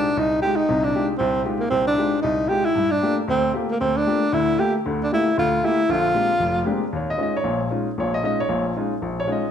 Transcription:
Already playing: D4
0.17 C2 D#4
0.42 G#3 D#4 F4 G4
0.56 D#4
0.69 C2 C3
0.84 D4
0.95 G#3 D#4 F4 G4
1.17 C2 C4
1.45 G#3 D#4 F4 G4
1.59 A#3
1.70 C2 C4
1.87 D4
1.98 G#3 D#4 F4 G4
2.22 C2 D#4
2.49 G#3 D#4 F4 G4
2.65 E4
2.75 G2
2.91 D4
3.02 A3 A#3 F4 G4
3.28 D2 C4
3.53 A3 A#3 F4 G4
3.71 A#3
3.80 D2 C4
3.97 D4
4.06 A3 A#3 F4 G4
4.32 D2 D3 E4
4.58 A3 A#3 F4 G4
4.86 D2 D3
5.03 D4
5.12 A3 A#3 E4 F4 G4
5.37 D2 D3 F4
5.63 A3 A#3 E4 F4 G4
5.89 A#1 D3 F4
6.14 G#3 A#3 C4 D4 G4
6.40 F1
6.65 G#3 A#3 C4 D4 G4
6.93 D#2 C#5
7.10 D#5
7.18 G#3 C#4 D#4 F4
7.23 D#5
7.36 C#5
7.44 A#1 A#2
7.70 G#3 C#4 D#4 F4
7.98 A#1 A#2 C#5
8.14 D#5
8.23 G#3 C#4 D#4 F4 D#5
8.40 C#5
8.49 A#1 A#2
8.76 G#3 C#4 D#4 F4
9.02 A#1
9.20 C#5
9.27 G#3 C#4 D#4 F4
9.32 D#5

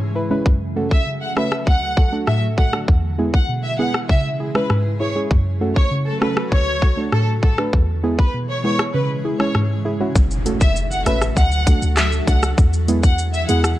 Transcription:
Already playing: G#2 C#3 E3 G#3 E4 G#4
0.15 E4 B4
0.30 G#3 C#4 E4 B4
0.46 F#2 F#3 A3 F#4 A4, kick
0.76 A3 C#4 F#4 A4
0.91 E5, kick
1.06 C#3
1.22 F#5
1.36 A3 C#4 F#4 B4 E5, cross-stick
1.52 cross-stick
1.67 D2 D3 F#5, kick
1.97 F#4 A4, kick
2.12 A3 D4 F#4 A4
2.27 A2 E5, cross-stick
2.58 F#4 A4 F#5, kick
2.73 A3 D4 F#4 A4, cross-stick
2.88 E2 B2 E3 G#3 E4 G#4, kick
3.18 G#3 B3 E4 G#4
3.34 F#5, kick
3.49 B2
3.64 E5
3.79 G#3 B3 E4 G#4 F#5
3.94 cross-stick
4.09 C#3 G#4 E5, kick
4.40 E4 G#4
4.55 G#3 C#4 E4 B4, cross-stick
4.70 G#2, cross-stick
5.00 E4 G#4 C#5
5.15 G#3 C#4 E4 G#4
5.31 F#2 F#3 A3 F#4 A4, kick
5.61 A3 C#4 F#4 A4
5.76 C#5, kick
5.91 C#3
6.07 A4
6.21 A3 C#4 F#4 A4 B4, cross-stick
6.37 cross-stick
6.52 D2 D3 C#5, kick
6.82 F#4 A4, kick
6.97 A3 D4 F#4 A4
7.12 A2 A4, cross-stick
7.43 F#4 A4, kick
7.58 A3 D4 F#4 B4, cross-stick
7.73 E2 B2 E3 G#3 E4 G#4, kick
8.03 G#3 B3 E4 G#4
8.19 B4, kick
8.34 B2
8.49 C#5
8.64 G#3 B3 E4 G#4 C#5
8.79 cross-stick
8.94 C#3 G#3 B4
9.24 E4 G#4
9.40 G#3 C#4 E4 G#4 C#5, cross-stick
9.55 G#2, cross-stick
9.85 E4 G#4
10.00 G#3 C#4 E4 F#4
10.15 F#1 C#3 F#3 A3 F#4 A4, kick, impact, shaker
10.31 shaker
10.46 A3 C#4 F#4 A4, closed hi-hat, shaker
10.61 E5, kick, shaker
10.76 shaker
10.91 F#5, shaker
11.06 A1 A3 C#4 F#4 B4 E5, cross-stick, closed hi-hat, shaker
11.22 cross-stick, shaker
11.37 D2 A3 D4 A4 F#5, kick, shaker
11.52 shaker
11.67 A3 D4 F#4 A4, kick, closed hi-hat, shaker
11.82 D2, shaker
11.97 E5, cross-stick, clap, shaker
12.12 shaker
12.27 C#2 A3 D4 F#4 A4 F#5, kick, closed hi-hat, shaker
12.43 cross-stick, shaker
12.58 E2 B2 E3 G#3 E4 G#4, kick, shaker
12.73 shaker
12.88 G#3 B3 E4 G#4, closed hi-hat, shaker
13.03 F#5, kick, shaker
13.18 shaker
13.34 E5, shaker
13.49 E2 G#3 B3 E4 G#4 F#5, closed hi-hat, shaker
13.64 cross-stick, shaker

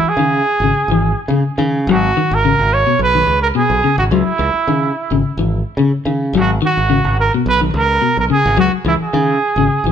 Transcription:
Already playing: E3 E4
0.04 muted fingered electric bass stroke
0.09 G#4
0.17 C#3 D#3
0.60 G#1 C#3
0.88 G#1 E3
1.28 C#3
1.58 C#3 D#3
1.87 G#1 F#3
1.93 F#4
2.17 D#3
2.31 G#1 A#4
2.45 C#3
2.59 G#1
2.73 C#5
2.87 B2
2.99 B1 B4
3.15 D#3
3.27 C#2
3.42 A#4
3.55 B2 G#4
3.70 B1
3.82 C#3, muted fingered electric bass stroke
3.98 G#1 F#4
4.11 C#2 F#3 E4
4.39 C#2, muted clean electric guitar stroke
4.54 muted fingered electric bass stroke
4.67 C#3 D#3
5.11 G#1 C#3
5.37 G#1 E3
5.77 C#3
6.05 C#3 D#3
6.33 G#1 F#3
6.40 F#4
6.62 D#3 F#4
6.77 G#1
6.90 C#3
7.05 G#1
7.20 A#4
7.34 B2
7.46 B1 B4
7.61 D#3
7.74 C#2 A#4
8.02 B2
8.17 B1 A#4
8.30 C#3 G#4, muted fingered electric bass stroke
8.46 G#1
8.57 C#2 F#3 F#4
8.73 muted fingered electric bass stroke
8.85 C#2 E3 E4
9.01 G#4, muted fingered electric bass stroke
9.13 C#3 D#3
9.56 G#1 C#3
9.84 G#1 E3

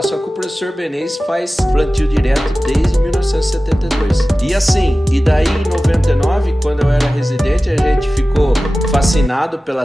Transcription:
0.04 G4, closed hi-hat
0.23 A4
0.43 closed hi-hat
1.01 B4
1.20 D5
1.59 E1 F#4, kick, closed hi-hat
1.78 G4
1.97 E1, closed hi-hat
2.17 E1, kick
2.36 snare, closed hi-hat
2.46 cross-stick
2.55 B1 A4, closed hi-hat
2.62 E1, cross-stick, closed hi-hat
2.68 closed hi-hat
2.75 D1, kick, closed hi-hat
2.84 E1, kick, closed hi-hat
2.94 B4, closed hi-hat
3.13 G1 G4, closed hi-hat
3.33 A4
3.52 closed hi-hat
3.71 G1, kick
3.91 snare, closed hi-hat
4.00 cross-stick
4.10 G1 B4, kick
4.20 cross-stick
4.29 G1 D5, kick, closed hi-hat
4.39 closed hi-hat
4.49 open hi-hat
4.68 D2 F#4, kick, closed hi-hat
4.88 G4
5.07 C#2, closed hi-hat
5.26 D2, kick
5.46 snare, closed hi-hat
5.55 cross-stick
5.65 A4, closed hi-hat
5.71 cross-stick, closed hi-hat
5.78 closed hi-hat
5.84 D2, kick, closed hi-hat
5.94 F#2, kick, closed hi-hat
6.04 B4, closed hi-hat
6.23 B1 G4, closed hi-hat
6.42 A4
6.62 closed hi-hat
6.81 B2, kick
7.00 snare, closed hi-hat
7.20 B4
7.39 B1 D5, kick, closed hi-hat
7.58 closed hi-hat
7.68 B2
7.78 E1 E3 G3 F#4, kick, closed hi-hat
7.97 G4
8.17 E1, closed hi-hat
8.36 E1, kick
8.55 snare, closed hi-hat
8.65 cross-stick
8.75 B1 A4, closed hi-hat
8.81 E1, cross-stick, closed hi-hat
8.88 closed hi-hat
8.94 D1, kick, closed hi-hat
9.04 E1, kick, closed hi-hat
9.13 B4, closed hi-hat

